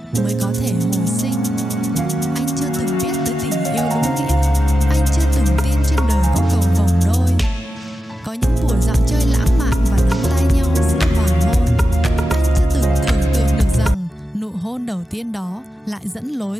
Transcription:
0.13 A#2 G#3 A#3 C#4 G#4, shaker
0.18 C5
0.29 shaker
0.41 shaker
0.54 shaker
0.67 shaker
0.80 shaker
0.93 shaker
1.06 shaker
1.19 shaker
1.32 shaker
1.45 shaker
1.58 shaker
1.71 shaker
1.84 shaker
1.94 D#3 A#3 C#4 F4 F#4 F5, shaker
1.99 F5
2.04 F#4
2.10 shaker
2.22 shaker
2.36 shaker
2.48 shaker
2.61 shaker
2.74 shaker
2.87 shaker
3.00 shaker
3.13 shaker
3.26 shaker
3.39 shaker
3.52 D#5, shaker
3.65 C#5 F5, shaker
3.77 D#5 F#5 G#5, shaker
3.91 F#5 A#5, shaker
4.01 C#3 G#3 C#4 D#4 C5 A#5, shaker
4.06 F5
4.17 shaker
4.29 C#2, shaker
4.43 shaker
4.55 shaker
4.68 shaker
4.81 shaker
4.94 shaker
5.07 shaker
5.20 shaker
5.33 shaker
5.46 shaker
5.58 cross-stick, shaker
5.72 shaker
5.84 shaker
5.97 A#5 C#6, cross-stick, shaker
6.10 A#5, shaker
6.23 F5 G#5, shaker
6.33 F2 F3 A3 C4 D#4 F#4, shaker
6.38 F5
6.43 A4
6.50 shaker
6.62 shaker
6.75 shaker
6.88 shaker
7.01 shaker
7.14 shaker
7.27 shaker
7.39 kick, snare
8.42 A#1 A#2 G#3 A#3 C#4 G#4 C5, kick, shaker
8.56 shaker
8.67 A#2 A#3 C#4 G#4 A#4, shaker
8.82 shaker
8.94 A#1, kick, shaker
9.08 shaker
9.20 shaker
9.34 shaker
9.46 A#1, kick, shaker
9.60 shaker
9.72 kick, cross-stick, shaker
9.85 shaker
9.97 A#2 A#3 C#4 G#4 C5, kick, shaker
10.11 cross-stick, shaker
10.23 D#2 D#3 F#3 A#3 F4 F#4 C#5 F5, shaker
10.37 shaker
10.50 kick, shaker
10.63 shaker
10.74 D#3 A#3 F4 F#4 C#5, shaker
10.89 shaker
11.01 D#2, kick, clap, shaker
11.15 shaker
11.27 shaker
11.41 shaker
11.53 D#2, kick, shaker
11.67 mid tom, shaker
11.79 kick, cross-stick, shaker
11.92 shaker
12.04 D#3 A#3 F4 F#4 D#5, kick, clap, shaker
12.18 cross-stick, shaker
12.30 C#2 C#3 G#3 C#4 D#4 F4 C5 D#5, cross-stick, shaker
12.44 shaker
12.57 kick, shaker
12.70 shaker
12.81 C#3 C#4 F4 C5 D#5, shaker
12.90 F5
12.96 shaker
13.08 C#2, kick, clap, shaker
13.22 shaker
13.34 shaker
13.48 shaker
13.60 C#2, kick, shaker
13.74 mid tom, shaker
13.86 kick, cross-stick, shaker

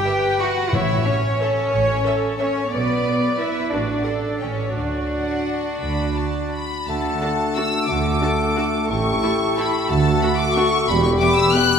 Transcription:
Already playing: G4 G5
0.06 B4 E5
0.40 F#4 E5 F#5
0.72 A1 A2 E4 C#5 E5
1.05 C#4 C#5 E5
1.42 A4 E5
1.73 A1 C#5
2.06 A4 E5
2.39 C#4 C#5 E5
2.71 B1 B3 B4 D5
3.06 D5
3.39 E4 B4 D5 E5
3.72 A1 D4 F#4 D5
4.05 A4 F#5
4.40 A1 C#4 C#5 G5
4.74 D2 D4 F#4 D5
5.11 F#5
5.82 D2 B5
6.16 A5
6.51 B5
6.86 D2 D3 A3 D4 F#4 A4 F#5 A5
7.21 D4 F#4 A4 A5
7.56 D4 F#4 A4 A5 E6
7.89 D2 D3 A3 D4 A4 F#5 D6
8.21 D4 F#4 A4 A5
8.56 D4 F#4 A4 A5
8.89 A1 A2 A3 E4 G4 A4 G5 C#6
9.23 E4 G4 A4 A5
9.56 E4 G4 A4 A5 B5
9.90 D2 A3 F#4 A4 F#5 A5
10.22 D4 F#4 A4 F#5 B5
10.38 D6
10.55 D4 F#4 A4 F#5 C#6
10.88 E1 E2 G3 B3 G4 B4 B5
11.03 C#6
11.19 B3 G4 E5 D6
11.37 E6
11.53 B3 G4 E5 F#6

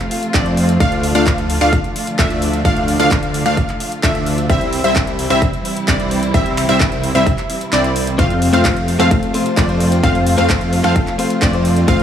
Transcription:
Already playing: C3 F3 A3 F4
0.11 open hi-hat
0.23 closed hi-hat
0.34 F2 A3 C4 F4 C5 D5, kick, clap, closed hi-hat
0.46 closed hi-hat
0.57 open hi-hat
0.69 closed hi-hat
0.80 D2 D3 A3 D4 F4 D5 F5, kick, closed hi-hat
0.92 closed hi-hat
1.03 open hi-hat
1.15 D2 A3 D4 F4 D5 F5, closed hi-hat
1.27 kick, clap, closed hi-hat
1.38 closed hi-hat
1.50 open hi-hat
1.61 D2 A3 D4 F4 D5 F5, finger snap, closed hi-hat
1.73 kick, closed hi-hat
1.84 closed hi-hat
1.96 open hi-hat
2.07 closed hi-hat
2.19 D2 A3 D4 F4 D5 E5, kick, clap, closed hi-hat
2.30 closed hi-hat
2.42 open hi-hat
2.53 closed hi-hat
2.65 D2 A3 D4 F4 D5 F5, kick, closed hi-hat
2.77 closed hi-hat
2.88 open hi-hat
3.00 D2 A3 D4 F4 D5 F5, closed hi-hat
3.11 kick, clap, closed hi-hat
3.23 closed hi-hat
3.34 open hi-hat
3.46 D2 A3 D4 F4 D5 F5, finger snap
3.57 kick, closed hi-hat
3.69 clap, closed hi-hat
3.80 open hi-hat
3.92 closed hi-hat
4.03 D2 A3 D4 F4 D5 E5, kick, clap, closed hi-hat
4.15 closed hi-hat
4.26 open hi-hat
4.38 closed hi-hat
4.50 C2 C3 E3 G3 C4 E4 C5 E5, kick, closed hi-hat
4.61 closed hi-hat
4.73 open hi-hat
4.84 C2 G3 C4 E4 C5 E5, closed hi-hat
4.96 kick, clap, closed hi-hat
5.07 closed hi-hat
5.19 open hi-hat
5.30 C2 G3 C4 E4 C5 E5, finger snap, closed hi-hat
5.42 kick, closed hi-hat
5.53 closed hi-hat
5.65 open hi-hat
5.77 closed hi-hat
5.88 C2 G3 C4 E4 C5 D5, kick, clap, closed hi-hat
6.00 closed hi-hat
6.11 open hi-hat
6.23 closed hi-hat
6.34 C2 G3 C4 E4 C5 E5, kick, closed hi-hat
6.46 closed hi-hat
6.57 finger snap, open hi-hat
6.69 C2 G3 C4 E4 C5 E5, closed hi-hat
6.80 kick, clap, closed hi-hat
6.92 closed hi-hat
7.04 open hi-hat
7.15 C2 G3 C4 E4 C5 E5, finger snap, closed hi-hat
7.26 kick, closed hi-hat
7.38 clap, closed hi-hat
7.50 open hi-hat
7.61 closed hi-hat
7.73 C2 G3 C4 E4 C5 D5, clap, closed hi-hat
7.84 closed hi-hat
7.96 open hi-hat
8.07 closed hi-hat
8.18 F2 F3 A3 C4 F4 C5 F5, kick, closed hi-hat, ride
8.30 closed hi-hat
8.42 open hi-hat
8.53 F2 A3 C4 F4 C5 F5, closed hi-hat
8.65 kick, clap, closed hi-hat, ride
8.77 closed hi-hat
8.88 open hi-hat
8.99 F2 A3 C4 F4 A4 C5 F5, finger snap, closed hi-hat
9.11 kick, closed hi-hat, ride
9.23 closed hi-hat
9.34 A3 C4 F4 C5, open hi-hat
9.46 closed hi-hat
9.57 F2 A3 C4 F4 C5 D5, kick, clap, closed hi-hat, ride
9.68 A3 C4 F4 C5, closed hi-hat
9.80 open hi-hat
9.92 closed hi-hat
10.03 F2 A3 C4 F4 C5 F5, kick, closed hi-hat, ride
10.15 closed hi-hat
10.27 open hi-hat
10.38 F2 A3 C4 F4 C5 F5, closed hi-hat
10.50 kick, clap, closed hi-hat, ride
10.61 closed hi-hat
10.73 open hi-hat
10.84 F2 A3 C4 F4 A4 C5 F5, finger snap, closed hi-hat
10.96 kick, closed hi-hat, ride
11.07 clap, closed hi-hat
11.18 A3 C4 F4 C5, open hi-hat
11.30 closed hi-hat
11.42 F2 A3 C4 F4 C5 D5, kick, clap, closed hi-hat, ride
11.53 A3 C4 F4 C5, closed hi-hat
11.65 open hi-hat
11.77 closed hi-hat
11.87 F2 A3 C4 F4 C5 F5, kick, closed hi-hat, ride

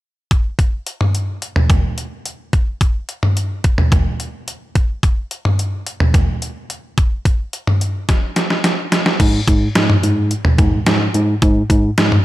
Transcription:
0.31 kick, closed hi-hat
0.59 kick, closed hi-hat
0.87 closed hi-hat
1.01 mid tom
1.15 closed hi-hat
1.42 closed hi-hat
1.56 mid tom
1.70 kick, closed hi-hat, mid tom
1.98 closed hi-hat
2.26 closed hi-hat
2.53 kick, closed hi-hat
2.81 kick, closed hi-hat
3.09 closed hi-hat
3.23 mid tom
3.37 closed hi-hat
3.64 kick, closed hi-hat
3.78 mid tom
3.92 kick, closed hi-hat, mid tom
4.20 closed hi-hat
4.48 closed hi-hat
4.75 kick, closed hi-hat
5.03 kick, closed hi-hat
5.31 closed hi-hat
5.45 mid tom
5.59 closed hi-hat
5.87 closed hi-hat
6.00 mid tom
6.14 kick, closed hi-hat, mid tom
6.42 closed hi-hat
6.70 closed hi-hat
6.98 kick, closed hi-hat
7.25 kick, closed hi-hat
7.53 closed hi-hat
7.67 mid tom
7.81 closed hi-hat
8.09 kick, snare, closed hi-hat
8.36 snare, closed hi-hat
8.50 snare
8.64 snare, closed hi-hat
8.92 snare, closed hi-hat
9.06 snare
9.20 G#2, kick, closed hi-hat, crash
9.48 G#2, kick, closed hi-hat
9.75 G#2, snare, closed hi-hat
9.90 mid tom
10.03 G#2, closed hi-hat
10.31 closed hi-hat
10.45 mid tom
10.58 G#2, kick, closed hi-hat, mid tom
10.86 G#2, snare, closed hi-hat
11.14 G#2, closed hi-hat
11.42 G#2, kick, closed hi-hat
11.70 G#2, kick, closed hi-hat
11.98 G#2, snare, closed hi-hat
12.12 mid tom

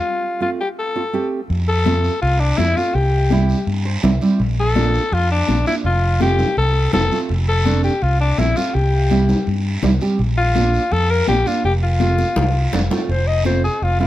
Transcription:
Already playing: F4
0.40 A3 C4 F4
0.60 G4
0.79 A4
0.95 A3 C4 F4
1.13 A3 C4 G4
1.50 F2, high conga, long guiro
1.68 A4
1.86 A3 C4 F4, high conga, short guiro
2.04 short guiro
2.22 C2 F4, high conga, long guiro
2.40 D4
2.58 F2 A3 C4 E4 F4, high conga, short guiro
2.76 A3 C4 F4, short guiro
2.94 C2 G4, high conga, long guiro
3.31 G3 C4 E4, high conga, short guiro
3.49 short guiro
3.67 G2, high conga, long guiro
3.85 C5
4.03 C2 G3 C4 E4 E5, high conga, low conga, short guiro
4.21 G3 C4 E4, short guiro
4.39 A#1, high conga, long guiro
4.60 A4
4.75 A#3 D4 F4, high conga, short guiro
4.94 short guiro
5.12 F2 F4, high conga, long guiro
5.32 D4
5.48 A#1 A#3 D4 F4, high conga, short guiro
5.66 A#3 D4 E4 F4, short guiro
5.84 F1 F4, high conga, long guiro
6.20 A3 C4 F4 G4, high conga, short guiro
6.39 low conga, short guiro
6.57 C2 A4, high conga, long guiro
6.93 F1 A3 C4 F4 A4, high conga, low conga, short guiro
7.12 A3 C4 F4, short guiro
7.29 F1, high conga, long guiro
7.48 A4
7.65 A3 C4 D4, high conga, short guiro
7.83 G4, short guiro
8.02 C2 F4, high conga, long guiro
8.20 D4
8.38 A#1 A3 C4 E4 F4, high conga, short guiro
8.56 A3 C4 F4, short guiro
8.74 C2 G4, high conga, long guiro
9.11 G3 C4 E4, high conga, short guiro
9.29 low conga, short guiro
9.46 G2, high conga, long guiro
9.83 C2 G3 C4 E4, high conga, low conga, short guiro
10.01 G3 C4 G4, short guiro
10.19 A#1, high conga, long guiro
10.37 F4
10.55 A#3 D4 F4, high conga, short guiro
10.73 short guiro
10.91 F2 A4, high conga, long guiro
11.10 A#4
11.28 A#1 A#3 D4 F4 G4, high conga, short guiro
11.46 A#3 D4 F4, short guiro
11.64 F1 G4, high conga, long guiro
11.83 F4
12.00 A3 C4 F4, high conga, short guiro
12.18 high conga, short guiro
12.36 C2, low conga, long guiro
12.72 F1 A3 C4 D4, low conga, short guiro
12.90 A3 C4 F4, low conga, short guiro
13.09 F1 C5, high conga, long guiro
13.27 D#5
13.45 A3 C4 F4 C5, high conga, short guiro
13.64 G#4, short guiro
13.82 F1 F4, high conga, long guiro
13.99 A3 C4 E4 F4

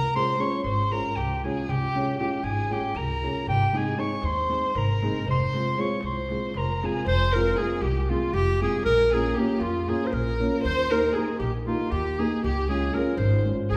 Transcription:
Already playing: A#4 A#5
0.15 G#3 C#4 F4 G#4 C5 C6, darbuka tek
0.30 darbuka tek
0.39 G#3 C#4 F4 G#4 C#5 C#6, darbuka tek
0.53 darbuka tek
0.63 G#1 C5 C6, darbuka tek
0.91 G#3 C#4 F4 G#4 A#4 A#5, darbuka tek
1.04 darbuka tek
1.16 C#2 G4 G5, darbuka tek, darbuka dum
1.43 G#3 C#4 F4 G#4 G#5, darbuka tek
1.58 darbuka tek
1.69 C#2 G4 G5, darbuka dum
1.94 G#3 C#4 F4 G#4, darbuka tek
2.08 darbuka tek
2.18 G#3 C#4 F4 G4 G#4 G5, darbuka tek
2.33 darbuka tek
2.43 G#1 G#4 G#5, darbuka tek
2.58 darbuka tek
2.69 G#3 C#4 F4 G4 G#4 G5, darbuka tek
2.84 darbuka tek
2.95 C#2 A#4 A#5, darbuka tek, darbuka dum
3.22 G#3 C#4 F4 G#4, darbuka tek
3.36 darbuka tek
3.47 G#1 G4 G5, darbuka dum
3.72 G#3 C4 D#4 G#4, darbuka tek
3.77 G#5
3.87 darbuka tek
3.96 G#3 C4 D#4 G#4 C#5 C#6, darbuka tek
4.11 darbuka tek
4.22 D#2 C5 C6, darbuka tek
4.37 darbuka tek
4.48 G#3 C4 D#4 G#4, darbuka tek
4.63 darbuka tek
4.75 G#1 A#4 A#5, darbuka tek, darbuka dum
5.01 G#3 C4 D#4 G#4, darbuka tek
5.15 darbuka tek
5.27 F1 C5 C6, darbuka dum
5.40 darbuka tek
5.53 G#3 C4 F4 G#4, darbuka tek
5.67 darbuka tek
5.78 G#3 C4 F4 G#4 C#5 C#6
5.90 darbuka tek
6.01 C2 C5, darbuka tek
6.06 C6
6.29 G#3 C4 F4 G#4, darbuka tek
6.43 darbuka tek
6.54 F1 A#4 A#5, darbuka tek, darbuka dum
6.83 G#3 C4 F4 G#4 G#5, darbuka tek
6.96 darbuka tek
7.06 F1 C5
7.32 G#3 C4 F4 A#4
7.36 G#4
7.57 G#3 C4 F4 G#4
7.81 C2 G4
8.01 G4
8.09 G#3 C4 F4 G#4
8.33 F1 G4
8.61 G#3 C4 F4 G#4
8.85 A#1 A#4
9.10 A#3 C#4 F4 G#4
9.14 A#4
9.34 A#3 C#4 G4
9.38 F4 G4 A#4
9.59 F2 F4
9.88 A#3 C#4 F4 G#4 A#4
10.04 C5
10.10 A#1 A#4
10.14 A#4
10.39 A#3 C#4 F4 A#4
10.63 D#2 C5
10.90 A#3 D#4 G4 A#4
11.13 A#3 D#4 G4 G#4
11.17 A#4
11.39 A#1 G4
11.66 A#3 D#4 F4 G4 A#4
11.91 D#2 G4
12.19 A#3 D#4 G4 G#4 A#4
12.44 C#2 G4
12.68 G#3 C#4 F4 G#4
12.93 G#3 C#4 F4 G#4 A#4
13.16 G#1 C5
13.44 G#3 C#4 F4 G#4
13.69 C2 G#4

